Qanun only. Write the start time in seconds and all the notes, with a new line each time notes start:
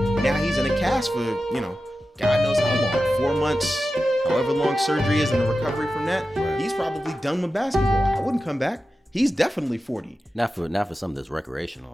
Already playing: A#4
0.17 D5
0.32 D5
0.69 C5
0.86 A#4
2.23 D#5
2.58 D5
2.66 D#5
2.74 D5
2.94 C5
3.63 D5
3.97 C5
4.29 A#4
4.64 G4
4.99 D5
5.26 D5
5.34 C5
5.62 A#4
5.68 A4
6.36 G4
7.74 G4